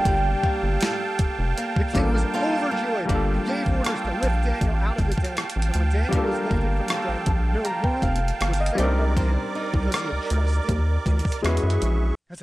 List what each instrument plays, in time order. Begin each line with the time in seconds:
Already playing: grand piano G3 A#3 D4 F4 A4, accordion F5 G5 A5, soft synth lead G5
0.05 analog synth bass G1, steel-string acoustic guitar G3, kick, closed hi-hat
0.44 steel-string acoustic guitar A#3, kick
0.63 analog synth bass G1
0.81 steel-string acoustic guitar A4, snare, closed hi-hat
1.19 analog synth bass F1, kick, closed hi-hat
1.39 analog synth bass F1
1.58 steel-string acoustic guitar A#3, closed hi-hat
1.76 kick
1.93 analog synth bass A1, grand piano G3 A#3 D4 F4, kick, closed hi-hat
1.98 grand piano A4
2.04 grand piano A#4
2.34 steel-string acoustic guitar A#3 F4 A4
2.71 steel-string acoustic guitar A#3
3.05 grand piano G3 A#3, accordion F5 G5 A5, kick
3.09 analog synth bass G1, steel-string acoustic guitar G3, grand piano D4 F4, closed hi-hat
3.14 grand piano A4
3.47 steel-string acoustic guitar A#3
3.66 analog synth bass A1, kick
3.84 steel-string acoustic guitar A#3 F4 A4, cross-stick, closed hi-hat
4.04 analog synth bass A#1
4.23 analog synth bass A#1, closed hi-hat
4.61 analog synth bass A1, kick, closed hi-hat
4.98 analog synth bass G1, kick, closed hi-hat
5.12 closed hi-hat
5.18 kick
5.24 closed hi-hat
5.37 cross-stick, closed hi-hat
5.50 closed hi-hat
5.56 analog synth bass A1
5.62 closed hi-hat
5.74 analog synth bass D2, closed hi-hat
6.09 grand piano G3 A#3, kick, closed hi-hat
6.13 steel-string acoustic guitar G3, grand piano D4 F4
6.17 grand piano A4
6.24 grand piano A#4
6.51 analog synth bass G1, steel-string acoustic guitar A#3, kick
6.88 steel-string acoustic guitar A#3 F4 A4, cross-stick, closed hi-hat
7.08 analog synth bass A#1
7.26 analog synth bass A#1, grand piano A5, kick, closed hi-hat
7.65 grand piano A#5, closed hi-hat
7.84 grand piano G5, kick
8.02 analog synth bass F1, grand piano F5, kick, closed hi-hat
8.16 closed hi-hat
8.28 closed hi-hat
8.41 analog synth bass G1, grand piano F5, cross-stick, closed hi-hat
8.53 closed hi-hat
8.60 grand piano D#5
8.66 closed hi-hat
8.75 analog synth bass C2, grand piano G3 C4, accordion A#4 D5 D6, closed hi-hat
8.79 steel-string acoustic guitar C4, grand piano D4 D#4 D5
8.84 grand piano A#4
9.17 steel-string acoustic guitar C4, kick, closed hi-hat
9.55 steel-string acoustic guitar D#4
9.74 analog synth bass C2, kick
9.92 steel-string acoustic guitar D#4 A#4 D5, cross-stick, closed hi-hat
10.12 analog synth bass D2
10.30 analog synth bass D2, closed hi-hat
10.69 analog synth bass D#2, kick, closed hi-hat
11.06 analog synth bass D2, kick, closed hi-hat
11.19 closed hi-hat
11.25 kick
11.32 closed hi-hat
11.42 analog synth bass E2, steel-string acoustic guitar E3, grand piano G#3 C#4 E4 F#4, accordion G#4 E5 C#6, cross-stick, closed hi-hat
11.47 grand piano B4
11.57 closed hi-hat
11.63 analog synth bass F#2
11.70 closed hi-hat
11.82 analog synth bass A#1, closed hi-hat